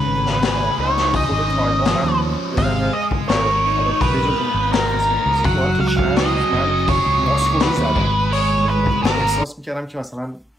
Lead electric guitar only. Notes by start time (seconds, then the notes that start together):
Already playing: B4
0.81 C#5
1.16 D#5
2.58 F5
2.93 D#5
3.28 C#5
4.01 B4
4.72 A#4
5.45 F#5
5.80 F5
5.88 F#5
5.97 F5
6.17 D#5
6.89 C#5
7.62 B4
8.33 C#5
8.68 B4
9.03 A#4